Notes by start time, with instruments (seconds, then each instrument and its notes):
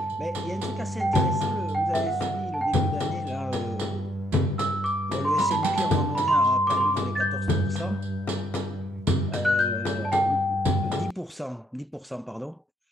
Already playing: double bass G2, celesta A5
0.09 riq, tombak ka
0.35 riq, tombak tek, frame drum
0.62 riq, tombak tek, frame drum
0.88 tombak ka
1.00 celesta G5
1.13 celesta A5, riq, tombak dum, frame drum
1.41 riq, tombak tek, frame drum
1.68 riq
1.75 celesta G5
1.94 celesta E5, riq, tombak tek, frame drum
2.07 celesta F#5
2.20 riq, tombak tek, frame drum
2.47 tombak ka
2.54 celesta A5
2.61 celesta G5
2.73 double bass G2, riq, tombak dum, frame drum
3.00 riq, tombak tek, frame drum
3.27 riq, tombak ka
3.53 riq, tombak tek, frame drum
3.79 riq, tombak tek, frame drum
4.06 tombak ka
4.32 riq, tombak dum, frame drum
4.58 celesta E6, riq, tombak tek, frame drum
4.84 celesta D6, riq, tombak ka
5.11 riq, tombak tek, frame drum
5.25 celesta C6
5.37 celesta B5, riq, tombak tek, frame drum
5.50 celesta A5, riq, tombak ka
5.63 celesta G5, riq, tombak tek
5.76 celesta A5, riq, tombak ka
5.90 double bass G2, riq, tombak dum, frame drum
6.15 celesta B5, riq, tombak tek, frame drum
6.28 celesta C6
6.44 riq, tombak ka
6.67 celesta D6, riq, tombak tek, frame drum
6.77 celesta C6 D6
6.96 riq, tombak tek, frame drum
7.15 celesta A6
7.20 celesta G6, tombak ka
7.48 riq, tombak dum, frame drum
7.75 riq, tombak tek
8.01 riq, tombak ka
8.28 riq, tombak tek, frame drum
8.54 riq, tombak tek, frame drum
9.06 double bass G2, riq, tombak dum, frame drum
9.33 riq, tombak tek, frame drum
9.45 celesta F#6
9.59 celesta G6, riq
9.85 riq, tombak tek, frame drum
10.05 celesta A5
10.12 celesta G5, riq, tombak tek, frame drum
10.40 tombak ka
10.65 riq, tombak dum, frame drum
10.91 riq, tombak tek, frame drum